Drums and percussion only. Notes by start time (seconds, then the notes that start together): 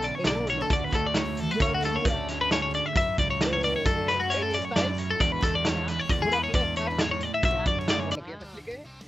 0.02 closed hi-hat
0.24 snare, closed hi-hat
0.47 closed hi-hat
0.70 kick, closed hi-hat
0.92 kick, snare, closed hi-hat
1.14 snare, closed hi-hat
1.37 closed hi-hat
1.60 kick, closed hi-hat
1.82 snare, closed hi-hat
2.05 kick, closed hi-hat
2.28 snare, closed hi-hat
2.51 snare, closed hi-hat
2.74 closed hi-hat
2.95 kick, closed hi-hat
3.18 kick, closed hi-hat
3.41 snare, closed hi-hat
3.63 closed hi-hat
3.85 kick, closed hi-hat
4.08 snare, closed hi-hat
4.31 closed hi-hat
4.53 closed hi-hat
4.76 snare, closed hi-hat
4.98 closed hi-hat
5.20 kick, closed hi-hat
5.43 kick, snare, closed hi-hat
5.65 snare, closed hi-hat
5.88 snare, closed hi-hat
6.09 kick, closed hi-hat
6.31 closed hi-hat
6.53 kick, closed hi-hat
6.76 closed hi-hat
6.98 snare, closed hi-hat
7.20 closed hi-hat
7.43 kick, closed hi-hat
7.65 kick, closed hi-hat
7.88 snare, closed hi-hat
8.11 snare, closed hi-hat